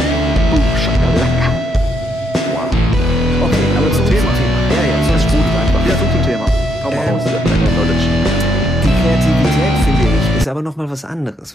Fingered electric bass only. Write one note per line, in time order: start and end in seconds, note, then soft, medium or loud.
0.00 0.33 D2 medium
0.36 0.91 A1 loud
0.95 1.14 E1 medium
1.15 1.52 E1 medium
2.72 2.92 A1 medium
2.93 3.49 E1 loud
3.52 3.88 G1 loud
3.90 4.10 E1 medium
4.11 4.66 B1 loud
4.70 5.06 D2 medium
5.09 5.65 A1 medium
5.68 5.87 E1 medium
5.89 6.25 E1 medium
7.46 7.65 A1 medium
7.66 8.21 E1 medium
8.26 8.62 G1 loud
8.65 8.83 E1 medium
8.84 9.39 B1 loud
9.44 9.80 D2 medium
9.83 10.37 A1 medium